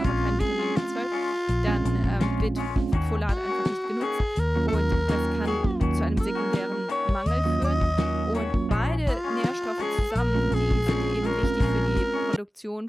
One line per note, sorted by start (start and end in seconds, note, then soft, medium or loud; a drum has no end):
0.00 1.02 G#3 medium
0.00 1.02 C4 medium
0.00 1.02 C#4 medium
0.00 1.02 F4 medium
0.04 0.38 A#1 medium
0.04 0.27 G#3 medium
0.04 0.28 C#4 medium
0.04 0.41 F4 loud
0.04 0.28 F4 medium
0.04 kick loud
0.04 closed hi-hat medium
0.39 0.78 G#4 medium
0.39 muted clean electric guitar stroke soft
0.39 kick medium
0.39 closed hi-hat medium
0.59 0.76 C#4 soft
0.59 0.76 F4 soft
0.76 2.57 F4 medium
0.76 muted clean electric guitar stroke soft
0.76 snare loud
0.76 closed hi-hat medium
0.95 muted clean electric guitar stroke soft
1.12 1.31 G#3 medium
1.12 1.31 C#4 medium
1.12 1.30 F4 medium
1.12 open hi-hat medium
1.31 muted clean electric guitar stroke soft
1.49 1.83 A#1 loud
1.49 closed hi-hat medium
1.67 2.10 G#3 medium
1.67 2.10 C4 medium
1.67 2.10 C#4 medium
1.67 2.10 F4 medium
1.67 muted clean electric guitar stroke soft
1.85 2.89 A#1 medium
1.85 muted clean electric guitar stroke soft
1.85 closed hi-hat medium
2.04 muted clean electric guitar stroke soft
2.04 kick medium
2.20 2.43 G#3 medium
2.20 2.64 G#3 medium
2.20 2.64 C4 medium
2.20 2.64 C#4 medium
2.20 2.44 C#4 medium
2.20 2.64 F4 medium
2.20 2.44 F4 medium
2.20 snare loud
2.20 closed hi-hat medium
2.40 kick medium
2.57 2.76 G#3 medium
2.57 2.76 C#4 medium
2.57 2.75 F4 medium
2.57 open hi-hat medium
2.75 2.93 G#3 medium
2.75 2.93 C4 medium
2.75 2.93 C#4 medium
2.75 2.93 F4 loud
2.75 muted clean electric guitar stroke soft
2.75 kick medium
2.75 snare soft
2.92 3.27 D#2 medium
2.92 3.15 D#3 medium
2.92 3.16 A#3 medium
2.92 3.16 C#4 medium
2.92 3.16 F#4 medium
2.92 kick loud
2.92 closed hi-hat medium
3.29 4.05 F#4 medium
3.29 muted clean electric guitar stroke soft
3.29 kick medium
3.29 closed hi-hat medium
3.47 3.64 A#3 soft
3.47 3.65 C#4 soft
3.47 3.65 F#4 soft
3.65 muted clean electric guitar stroke soft
3.65 snare loud
3.65 closed hi-hat medium
3.84 muted clean electric guitar stroke soft
4.00 4.20 D#3 medium
4.00 4.20 A#3 medium
4.00 4.19 C#4 medium
4.00 4.18 F#4 medium
4.00 4.41 G#4 medium
4.00 closed hi-hat medium
4.19 muted clean electric guitar stroke soft
4.19 kick medium
4.36 4.71 D#2 loud
4.36 4.67 A#4 medium
4.36 closed hi-hat medium
4.55 4.99 F#3 medium
4.55 4.99 A#3 medium
4.55 4.99 C#4 medium
4.55 4.99 F4 medium
4.55 muted clean electric guitar stroke soft
4.68 4.76 A4 medium
4.73 5.77 D#2 medium
4.73 5.46 A#4 loud
4.73 muted clean electric guitar stroke soft
4.73 closed hi-hat medium
4.91 muted clean electric guitar stroke soft
4.91 kick medium
5.08 5.31 D#3 medium
5.08 5.53 F#3 medium
5.08 5.32 A#3 medium
5.08 5.53 A#3 medium
5.08 5.32 C#4 medium
5.08 5.53 C#4 medium
5.08 5.53 F4 medium
5.08 5.33 F#4 medium
5.08 snare loud
5.08 closed hi-hat medium
5.44 5.64 D#3 medium
5.44 5.64 A#3 medium
5.44 5.63 C#4 medium
5.44 5.62 F#4 medium
5.44 5.80 G#4 medium
5.44 closed hi-hat medium
5.63 6.79 F#3 medium
5.63 6.79 A#3 medium
5.63 6.79 C#4 medium
5.63 6.79 F4 medium
5.63 muted clean electric guitar stroke soft
5.63 kick medium
5.80 6.15 D#2 medium
5.80 6.03 D#3 medium
5.80 6.04 A#3 medium
5.80 6.04 C#4 medium
5.80 6.05 F#4 medium
5.80 kick medium
5.80 closed hi-hat medium
6.17 6.87 A#4 medium
6.17 muted clean electric guitar stroke soft
6.17 kick medium
6.17 closed hi-hat medium
6.35 6.53 A#3 soft
6.35 6.53 C#4 soft
6.35 6.53 F#4 medium
6.53 muted clean electric guitar stroke soft
6.53 snare loud
6.53 closed hi-hat medium
6.72 muted clean electric guitar stroke soft
6.89 7.08 D#3 medium
6.89 7.08 A#3 medium
6.89 7.08 C#4 medium
6.89 7.07 F#4 medium
6.89 7.29 C#5 medium
6.89 closed hi-hat medium
7.08 muted clean electric guitar stroke soft
7.08 kick medium
7.26 7.60 D#2 loud
7.26 7.63 D#5 loud
7.26 closed hi-hat medium
7.44 7.88 F#3 medium
7.44 7.88 A#3 medium
7.44 7.88 C#4 medium
7.44 7.88 F4 medium
7.44 muted clean electric guitar stroke soft
7.61 8.67 D#2 medium
7.61 8.32 D#5 loud
7.61 muted clean electric guitar stroke soft
7.61 closed hi-hat medium
7.80 muted clean electric guitar stroke soft
7.80 kick medium
7.98 8.21 D#3 medium
7.98 8.42 F#3 medium
7.98 8.42 A#3 medium
7.98 8.21 A#3 medium
7.98 8.42 C#4 medium
7.98 8.21 C#4 medium
7.98 8.42 F4 medium
7.98 8.22 F#4 medium
7.98 snare loud
7.98 closed hi-hat medium
8.33 8.53 D#3 medium
8.33 8.53 A#3 medium
8.33 8.52 C#4 medium
8.33 8.51 F#4 medium
8.33 8.69 C#5 medium
8.33 closed hi-hat medium
8.53 8.71 F#3 medium
8.53 8.71 A#3 medium
8.53 8.71 C#4 medium
8.53 8.71 F4 medium
8.53 muted clean electric guitar stroke soft
8.53 kick medium
8.69 9.05 A#1 medium
8.69 8.92 F3 medium
8.69 8.93 G#3 medium
8.69 8.94 C#4 medium
8.69 kick loud
8.69 closed hi-hat medium
9.06 9.84 F4 medium
9.06 muted clean electric guitar stroke soft
9.06 kick medium
9.06 closed hi-hat medium
9.24 9.42 G#3 soft
9.24 9.42 C#4 soft
9.42 muted clean electric guitar stroke soft
9.42 snare loud
9.42 closed hi-hat medium
9.62 muted clean electric guitar stroke soft
9.78 9.98 F3 medium
9.78 9.97 G#3 medium
9.78 9.96 C#4 medium
9.78 closed hi-hat medium
9.82 10.12 G#4 loud
9.97 muted clean electric guitar stroke soft
9.97 kick medium
10.11 10.19 A4 medium
10.15 10.49 A#1 loud
10.15 10.55 A#4 medium
10.15 closed hi-hat medium
10.34 10.77 G#3 medium
10.34 10.77 C4 medium
10.34 10.77 C#4 medium
10.34 10.77 F4 medium
10.34 muted clean electric guitar stroke soft
10.51 11.56 A#1 medium
10.51 11.27 G#4 loud
10.51 muted clean electric guitar stroke soft
10.51 closed hi-hat medium
10.70 muted clean electric guitar stroke soft
10.70 kick medium
10.86 11.09 F3 medium
10.86 11.31 G#3 medium
10.86 11.10 G#3 medium
10.86 11.31 C4 medium
10.86 11.31 C#4 medium
10.86 11.11 C#4 medium
10.86 11.31 F4 medium
10.86 snare loud
10.86 closed hi-hat medium
11.23 11.42 F3 medium
11.23 11.43 G#3 medium
11.23 11.41 C#4 medium
11.23 12.36 A#4 medium
11.23 closed hi-hat medium
11.43 12.36 G#3 medium
11.43 12.36 C4 medium
11.43 12.36 C#4 medium
11.43 12.36 F4 medium
11.43 muted clean electric guitar stroke soft
11.43 kick medium
11.60 11.94 A#1 medium
11.60 11.82 F3 medium
11.60 11.83 G#3 medium
11.60 11.83 C#4 medium
11.60 kick loud
11.60 closed hi-hat medium
11.95 muted clean electric guitar stroke soft
11.95 kick medium
11.95 closed hi-hat medium
12.13 12.31 G#3 soft
12.13 12.31 C#4 medium
12.32 12.36 A#4 medium
12.32 muted clean electric guitar stroke soft
12.32 closed hi-hat medium